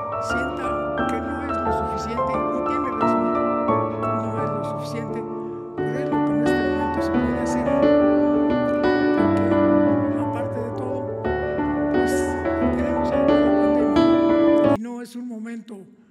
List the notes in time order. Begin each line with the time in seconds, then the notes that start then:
Already playing: D5 D6
0.12 E5 E6
0.30 D2 A3 D4 F4 F5 D6 F6
0.64 D5 D6
0.98 E2 A3 C#4 E4 G5 E6 G6
1.49 E5 E6
1.65 D2 A4 F5 A5
2.17 C5 C6
2.34 A3 D4 F4 D5 A5 D6
2.66 E6
2.75 D6
2.84 C6
2.92 D6
3.01 A#2 A#3 D4 F4 E5 A#5 E6
3.35 D5 D6
3.68 A2 A3 E4 A4 C#5 A5 C#6
4.03 E5 E6
4.37 D3 D5 A5 D6
5.08 A3 F4 A4
5.78 D3 F#4
5.96 D5
6.12 D4 A5
6.30 D5
6.46 E2 F#4
6.64 C#5
6.81 A5
6.97 E4 C#5
7.14 D2 B3
7.32 D5
7.49 A5
7.66 C#4 D5
7.82 D4 A4
8.00 G4
8.18 D5
8.34 A4
8.50 B2 D4
8.68 D5
8.83 F#4 B5
9.01 D5
9.18 G2 E4
9.35 D5
9.51 D4 B5
9.69 D5
9.86 A2 C#4
10.04 C#5
10.22 A5
10.39 C#5
10.56 A4
10.73 G4
10.90 C#5
11.08 A4
11.24 D2 F#4
11.42 D5
11.58 D4 A5
11.77 D5
11.94 E2 F#4
12.11 C#5
12.28 A5
12.45 E4 C#5
12.61 D2 B3
12.79 D5
12.96 A5
13.12 C#4 D5
13.28 D4 A4
13.46 G4
13.63 D5
13.80 A4
13.96 B2 E4
14.14 D5
14.29 D4 B5
14.47 D5
14.64 A2 C#4